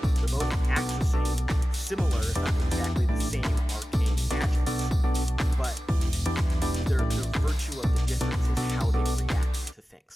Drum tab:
HH |-xox-xox--ox-xox|oxox-xox--ox-xox|-xox-xox--ox-xox|oxox-xox-xox-xox|
TB |x-x-x-x-x-x-x-x-|--x-x-x-x-x-x-x-|x-x-x-x-x-x-x-x-|--x-x-x-x-x-xx-x|
CP |----x-------x---|----x-------x---|----x-------x---|----x-------x---|
SD |-o-oo--o----o---|-o--oo-o----o-o-|-o-oo--o----o---|-o--oo-o--o--o--|
BD |o---o---o---o---|o---o---o---o---|o---o---o---o---|o---o---o---o---|

HH |-xox-xox--ox-xox|
TB |x-x-x-x-x-x-x-x-|
CP |----x-------x---|
SD |-o-oo--o----o---|
BD |o---o---o---o---|